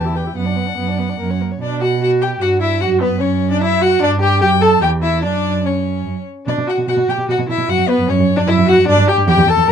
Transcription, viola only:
0.05 0.16 E4 medium
0.15 0.27 G4 medium
0.26 0.34 E4 medium
0.34 0.47 B3 medium
0.45 0.57 D4 medium
0.56 0.68 B3 medium
0.66 0.76 D4 medium
0.77 0.89 B3 medium
0.87 1.00 D4 medium
0.98 1.10 B3 medium
1.08 1.18 D4 medium
1.19 1.31 A#3 medium
1.30 1.42 C#4 medium
1.40 1.52 A#3 medium
1.51 1.61 C#4 medium
1.62 1.83 D4 medium
1.81 2.00 F#4 medium
2.01 2.23 F#4 medium
2.21 2.43 G4 medium
2.41 2.60 F#4 loud
2.61 2.69 E4 medium
2.81 3.03 F#4 loud
3.01 3.20 B3 medium
3.21 3.29 C#4 medium
3.52 3.63 D4 loud
3.62 3.83 E4 loud
3.81 4.01 F#4 loud
4.02 4.10 D4 loud
4.21 4.41 G4 loud
4.41 4.49 G4 loud
4.61 4.81 A4 loud
4.82 4.90 G4 loud
5.02 5.22 E4 loud
5.23 5.63 D4 loud
5.63 6.25 C#4 medium
6.47 6.69 D4 medium
6.68 6.87 F#4 medium
6.88 7.11 F#4 loud
7.09 7.29 G4 medium
7.29 7.37 F#4 medium
7.49 7.70 E4 medium
7.69 7.88 F#4 loud
7.89 8.10 B3 medium
8.09 8.40 C#4 loud
8.39 8.50 D4 loud
8.49 8.68 E4 loud
8.68 8.76 F#4 loud
8.89 9.10 D4 loud
9.08 9.28 G4 loud
9.29 9.37 G4 loud
9.49 9.70 A4 loud
9.68 9.72 A#4 loud

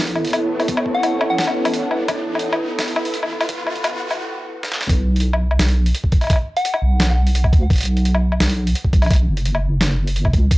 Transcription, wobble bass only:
0.00 0.32 A1 medium
1.21 1.90 A1 medium
1.91 2.07 C#2 loud
2.09 2.78 A1 loud
2.79 3.13 A1 loud
3.14 3.65 A1 medium
3.66 4.00 A1 loud
4.01 4.19 A1 loud
4.89 5.58 B1 loud
5.59 5.93 B1 loud
6.82 7.51 B1 loud
7.53 7.69 D2 medium
7.70 8.39 B1 loud
8.40 8.74 B1 loud
8.93 9.27 B1 loud
9.28 10.32 F#1 loud
10.33 10.50 C#2 loud
10.51 10.57 A1 loud

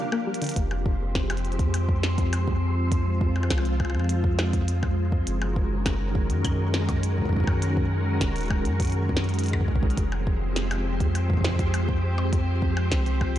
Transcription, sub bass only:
0.56 1.61 F1 loud
1.59 3.52 F2 medium
3.50 3.96 C2 medium
3.95 5.23 F2 medium
5.27 6.31 F#1 loud
6.30 8.23 F#2 medium
8.21 8.67 D#1 medium
8.65 9.70 F#2 medium
9.68 9.93 A#1 loud
9.97 11.02 F1 loud
11.00 12.93 F2 medium
12.92 13.37 C2 medium

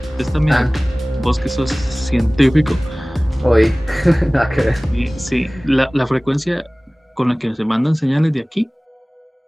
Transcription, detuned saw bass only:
0.03 0.40 C2 loud
0.42 0.64 C2 medium
0.66 0.88 C2 medium
0.90 1.22 C2 loud
1.24 1.70 C2 medium
1.72 2.18 C2 loud
2.20 2.66 C2 loud
2.68 2.90 C2 loud
2.92 3.14 E2 loud
3.16 3.38 C2 medium
3.40 3.62 D2 loud
3.64 3.76 G1 loud
3.78 4.00 G1 loud
4.02 4.24 C2 medium
4.26 4.58 C2 medium
4.60 4.82 C2 loud
4.84 5.06 A1 loud

